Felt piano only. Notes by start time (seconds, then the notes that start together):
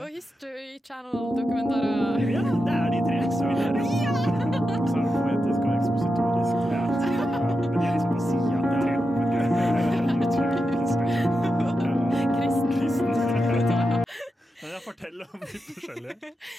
1.13 A#3
1.31 C4
1.48 A#3
1.65 C#4
1.83 G#3
2.00 A#3
2.18 A#2
2.35 F4
2.52 F3
2.70 D#4
2.87 A#3
3.05 C4
3.22 A#3
3.40 C#4
3.57 G#3
3.74 A#3
3.92 A#2
4.09 F4
4.27 F3
4.44 D#4
4.62 A#3
4.79 C4
4.96 A#3
5.14 C#4
5.32 G#3
5.49 A#3
5.67 A#2
5.84 F4
6.01 F3
6.19 A#3
6.36 F4
6.54 F4
6.71 A#3
6.89 C#4
7.06 F4
7.24 A#3
7.41 A#2
7.58 F4
7.75 F3
7.93 D#4
8.11 A#3
8.29 C4
8.46 A#3
8.63 C#4
8.81 F4
8.98 A#3
9.16 A#2
9.33 F4
9.51 F3
9.68 D#4
9.85 A#3
10.03 C4
10.20 A#3
10.38 C#4
10.55 F4
10.72 A#3
10.90 A#2
11.07 F4
11.24 F3
11.42 D#4
11.60 A#3
11.77 C4
11.95 A#3
12.12 C#4
12.29 A#3
12.47 C4
12.64 A#3
12.82 D#4
12.99 F4
13.17 A#3
13.34 A#2
13.52 F4
13.69 F3
13.87 D#4